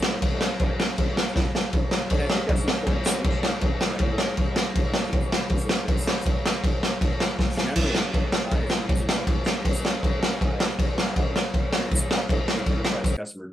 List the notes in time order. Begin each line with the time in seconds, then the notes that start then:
0.03 snare
0.22 kick, crash
0.41 snare
0.60 kick, crash
0.80 snare
0.98 kick, crash
1.17 snare
1.36 kick, snare
1.55 snare
1.73 kick, crash
1.91 snare
2.10 kick, crash
2.30 snare
2.49 kick, crash
2.68 snare
2.87 kick, crash
3.06 snare
3.24 kick, crash
3.43 snare
3.61 kick, crash
3.81 snare
3.99 kick, crash
4.18 snare
4.37 kick, crash
4.56 snare
4.75 kick, crash
4.94 snare
5.13 kick, crash
5.32 snare
5.50 kick, crash
5.69 snare
5.88 kick, crash
6.07 snare
6.26 kick, crash
6.46 snare
6.64 kick, crash
6.83 snare
7.01 kick, crash
7.20 snare
7.39 kick, snare
7.57 snare
7.76 kick, crash
7.95 snare
8.14 kick, crash
8.32 snare
8.51 kick, crash
8.70 snare
8.89 kick, crash
9.09 snare
9.27 kick, crash
9.46 snare
9.65 kick, crash
9.85 snare
10.03 kick, crash
10.23 snare
10.41 kick, crash
10.60 snare
10.79 kick, crash
10.98 snare
11.16 kick, crash
11.36 snare
11.54 kick, crash
11.73 snare
11.91 kick, crash
12.11 snare
12.29 kick, crash
12.48 snare
12.66 kick, crash
12.85 snare
13.04 kick, crash